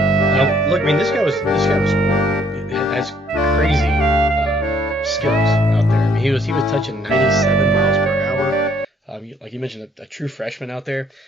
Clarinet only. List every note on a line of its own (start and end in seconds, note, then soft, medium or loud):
0.00 0.50 E5 loud
0.49 0.77 D5 medium
0.76 1.10 A#4 medium
0.76 0.81 C#5 medium
1.10 1.28 C#5 medium
1.26 1.34 A4 medium
1.33 1.44 A4 medium
1.33 1.36 A#4 medium
1.46 2.67 A#4 medium
3.28 3.39 E5 medium
3.37 3.66 D5 medium
3.64 3.73 F5 medium
3.71 3.81 G5 medium
3.80 3.90 F5 medium
3.88 4.02 G5 medium
4.01 4.29 F5 medium
4.30 4.43 F5 medium
4.46 4.64 D5 medium
4.62 4.89 C#5 medium
4.90 5.07 C#5 medium
5.06 5.21 D5 medium
5.21 5.80 E5 medium
7.11 7.44 E5 loud
7.43 8.05 D5 loud
8.05 8.49 C#5 medium
8.52 8.69 D5 medium
8.67 8.85 C#5 medium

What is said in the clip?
Uh, look, I mean, this guy was this guy was has crazy um, skills out there. I mean, he was he was touching 97 miles per hour. Um, like you mentioned, a, a true freshman out there.